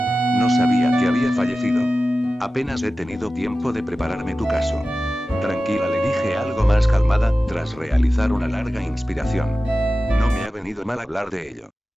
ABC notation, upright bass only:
X:1
M:6/8
L:1/16
Q:3/8=46
K:Bphr
V:1 name="Upright bass" clef=bass
z12 | E,,6 D,,4 D,, z | F,,6 A,,,4 A,,, z | B,,,6 A,,,4 A,,, z |]